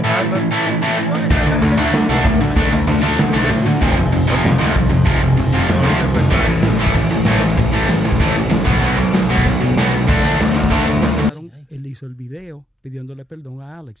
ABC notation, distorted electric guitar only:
X:1
M:4/4
L:1/8
Q:1/4=191
K:Dlyd
V:1 name="Distorted electric guitar" clef=bass
[A,,E,A,] [A,,E,] [A,,E,] [A,,E,A,] [A,,E,] [A,,E,A,] [A,,E,] [A,,E,] | [D,A,D] [D,A,] [D,A,] [D,A,D] [D,A,] [D,A,D] [D,A,] [D,A,] | [D,A,D] [D,A,] [D,A,] [D,A,D] [D,A,] [D,A,D] [D,A,] [D,A,] | [=F,,=C,=F,] [F,,C,] [F,,C,] [F,,C,F,] [F,,C,] [F,,C,F,] [F,,C,] [F,,C,] |
[=F,,=C,=F,] [F,,C,] [F,,C,] [F,,C,F,] [F,,C,] [F,,C,F,] [F,,C,] [F,,C,] | [A,,E,A,] [A,,E,] [A,,E,] [A,,E,A,] [A,,E,] [A,,E,] [A,,E,A,] [A,,E,] | [A,,E,] [A,,E,A,] [A,,E,] [A,,E,] [A,,E,A,] [A,,E,] [A,,E,] [B,,F,B,] | [B,,F,B,] [B,,F,] [B,,F,] [B,,F,B,] [B,,F,] [B,,F,] [B,,F,B,] [B,,F,] |
[D,A,D] [D,A,D] [D,A,] [D,A,] [D,A,D] [D,A,] [D,A,] [D,A,] |]